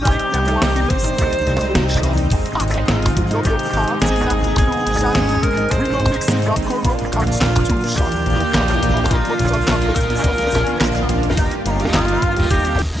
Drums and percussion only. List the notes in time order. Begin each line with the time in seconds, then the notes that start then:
0.05 kick, closed hi-hat
0.20 closed hi-hat
0.34 closed hi-hat
0.48 closed hi-hat
0.62 snare, closed hi-hat
0.76 closed hi-hat
0.90 kick, closed hi-hat
1.04 closed hi-hat
1.18 kick, closed hi-hat
1.33 closed hi-hat
1.47 closed hi-hat
1.61 closed hi-hat
1.75 snare, closed hi-hat
1.89 closed hi-hat
2.03 closed hi-hat
2.18 closed hi-hat
2.31 kick, closed hi-hat
2.46 closed hi-hat
2.60 closed hi-hat
2.74 closed hi-hat
2.88 snare, closed hi-hat
3.02 closed hi-hat
3.17 kick, closed hi-hat
3.31 closed hi-hat
3.45 kick, closed hi-hat
3.59 closed hi-hat
3.73 closed hi-hat
3.88 closed hi-hat
4.02 snare, closed hi-hat
4.16 closed hi-hat
4.30 closed hi-hat
4.44 closed hi-hat
4.58 kick, closed hi-hat
4.72 closed hi-hat
4.87 closed hi-hat
5.01 closed hi-hat
5.15 snare, closed hi-hat
5.29 closed hi-hat
5.43 kick, closed hi-hat
5.57 closed hi-hat
5.71 kick, closed hi-hat
5.85 closed hi-hat
6.00 closed hi-hat
6.14 closed hi-hat
6.28 snare, closed hi-hat
6.42 closed hi-hat
6.56 kick, closed hi-hat
6.70 closed hi-hat
6.85 kick, closed hi-hat
6.99 closed hi-hat
7.13 closed hi-hat
7.27 closed hi-hat
7.41 snare, clap, closed hi-hat
7.55 closed hi-hat
7.69 kick, closed hi-hat
7.84 closed hi-hat
7.98 kick, closed hi-hat
8.12 closed hi-hat
8.26 closed hi-hat
8.40 closed hi-hat
8.54 snare, clap, closed hi-hat
8.68 closed hi-hat
8.83 closed hi-hat
8.97 closed hi-hat
9.11 kick, closed hi-hat
9.25 closed hi-hat
9.39 closed hi-hat
9.54 closed hi-hat
9.68 snare, clap, closed hi-hat
9.82 closed hi-hat
9.96 kick, closed hi-hat
10.10 closed hi-hat
10.24 kick, closed hi-hat
10.38 closed hi-hat
10.52 closed hi-hat
10.67 closed hi-hat
10.81 snare, clap, closed hi-hat
10.95 closed hi-hat
11.09 closed hi-hat
11.23 closed hi-hat
11.37 kick, closed hi-hat
11.51 closed hi-hat
11.66 closed hi-hat
11.80 closed hi-hat
11.94 snare, clap, closed hi-hat
12.08 closed hi-hat
12.22 kick, closed hi-hat
12.37 closed hi-hat
12.51 kick, closed hi-hat
12.65 closed hi-hat
12.79 closed hi-hat